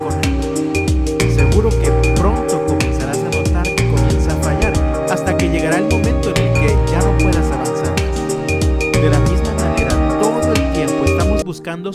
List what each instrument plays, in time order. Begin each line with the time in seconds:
Already playing: tine electric piano D#3 C#4 G4 A#4
0.09 kalimba D#4, tabla ge, shaker
0.23 kalimba C#4, finger snap, kick, open hi-hat, shaker
0.42 kalimba A#4, open hi-hat, shaker
0.55 kalimba D#4, tabla tin, shaker
0.74 kalimba G4, open hi-hat, tabla tin, tabla ge, claves, shaker
0.88 kalimba D#4, kick, open hi-hat, shaker
1.07 kalimba A#4, open hi-hat, shaker
1.20 upright bass A#1, kalimba G4, finger snap, shaker
1.38 tine electric piano D#3 C#4 A#4, kalimba D#4, tabla ge, claves, shaker
1.52 kalimba G4, kick, open hi-hat, shaker
1.71 kalimba A#4, open hi-hat, shaker
1.84 tine electric piano D#3 C#4 G4, kalimba A#4, shaker
2.03 kalimba D#4, open hi-hat, tabla tin, claves, shaker
2.15 upright bass D#2, tine electric piano D#3 C#4 G4, kalimba D#4, kick, open hi-hat, shaker
2.35 kalimba A#4, tabla na, tabla tin, shaker
2.48 kalimba A#4, shaker
2.67 kalimba D#4, tabla ge, shaker
2.80 kalimba G4, finger snap, kick, open hi-hat, shaker
3.00 kalimba A#3, open hi-hat, shaker
3.13 kalimba G4, tabla tin, shaker
3.32 kalimba A#4, open hi-hat, tabla na, tabla tin, tabla ge, claves, shaker
3.45 kalimba D#4, kick, open hi-hat, shaker
3.65 kalimba A#4, open hi-hat, claves, shaker
3.78 upright bass A#1, kalimba G4, finger snap, shaker
3.95 tine electric piano D#3 C#4 A#4, kalimba D#4, open hi-hat, tabla tin, shaker
4.10 upright bass D#2, kalimba G4, kick, open hi-hat, shaker
4.29 kalimba D#5, open hi-hat, tabla tin, shaker
4.41 tine electric piano D#3 C#4 G4, kalimba A#3, shaker
4.61 upright bass D#2, kalimba A#4, open hi-hat, claves, shaker
4.72 upright bass D#2, tine electric piano D#3 C#4 G4, synth texture D#4 D#6, kalimba D#4, soft synth lead D#5, kick, open hi-hat, shaker
4.94 kalimba A#4, tabla na, tabla tin, shaker
5.07 kalimba A#4, tabla na, shaker
5.26 kalimba D#4, tabla ge, shaker
5.39 kalimba C#4, finger snap, kick, open hi-hat, shaker
5.59 kalimba A#4, open hi-hat, shaker
5.71 kalimba D#4, soft synth lead C#5, tabla tin, shaker
5.90 kalimba G4, open hi-hat, tabla tin, tabla ge, claves, shaker
6.04 kalimba D#4, soft synth lead C#5, kick, open hi-hat, shaker
6.23 kalimba A#4, open hi-hat, shaker
6.36 upright bass A#1, kalimba G4, finger snap, shaker
6.54 tine electric piano D#3 C#4 A#4, kalimba D#4, tabla ge, claves, shaker
6.68 kalimba G4, soft synth lead A#4, kick, open hi-hat, shaker
6.87 kalimba A#4, open hi-hat, shaker
7.00 tine electric piano D#3 C#4 G4, kalimba A#4, shaker
7.20 kalimba D#4, open hi-hat, tabla tin, claves, shaker
7.31 upright bass D#2, tine electric piano D#3 C#4, kalimba D#4, soft synth lead A#4, kick, open hi-hat, shaker
7.35 tine electric piano G4
7.51 kalimba A#4, tabla na, tabla tin, shaker
7.65 kalimba A#4, shaker
7.84 kalimba D#4, tabla ge, shaker
7.97 kalimba G4, finger snap, kick, open hi-hat, shaker
8.16 kalimba A#3, open hi-hat, shaker
8.29 kalimba G4, tabla tin, shaker
8.48 kalimba A#4, open hi-hat, tabla na, tabla tin, tabla ge, claves, shaker
8.61 kalimba D#4, kick, open hi-hat, shaker
8.80 kalimba A#4, open hi-hat, claves, shaker
8.93 upright bass A#1, kalimba G4, soft synth lead C#5, finger snap, shaker
9.12 tine electric piano D#3 C#4 A#4, kalimba D#4, open hi-hat, tabla tin, shaker
9.25 upright bass D#2, kalimba G4, kick, open hi-hat, shaker
9.45 kalimba D#5, open hi-hat, tabla tin, shaker
9.57 tine electric piano D#3 C#4 G4, kalimba A#3, soft synth lead E5, shaker
9.77 upright bass D#2, kalimba A#4, open hi-hat, claves, shaker
9.89 upright bass D#2, tine electric piano D#3 C#4, kalimba D#4, soft synth lead D#5, kick, open hi-hat, shaker
9.93 tine electric piano G4
10.09 kalimba A#4, tabla na, tabla tin, shaker
10.23 kalimba A#4, tabla na, shaker
10.42 kalimba D#4, tabla ge, shaker
10.55 kalimba C#4, finger snap, kick, open hi-hat, shaker
10.75 kalimba A#4, open hi-hat, shaker
10.88 kalimba D#4, soft synth lead C#5, tabla tin, shaker
11.06 kalimba G4, open hi-hat, tabla tin, tabla ge, claves, shaker
11.20 kalimba D#4, soft synth lead D#5, kick, open hi-hat, shaker
11.39 kalimba A#4